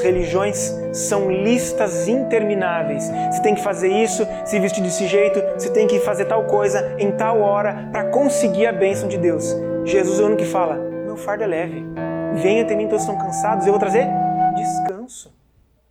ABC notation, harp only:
X:1
M:3/4
L:1/16
Q:1/4=61
K:Ador
V:1 name="Harp"
A,, E, A, C E, A, E, A A, C E, A, | B,, F, D F F, D F, F D F F, D | D, A, F A A, F A, A F A A, F | A,, E, C E E, C E, A C E E, C |
E,,2 B,,2 E,2 G,2 E,4 |]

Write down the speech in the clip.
religiões são listas intermináveis. Você tem que fazer isso, se vestir desse jeito, você tem que fazer tal coisa em tal hora para conseguir a bênção de Deus. Jesus é o único que fala: Meu fardo é leve. Venha até mim, todos estão cansados, eu vou trazer descanso.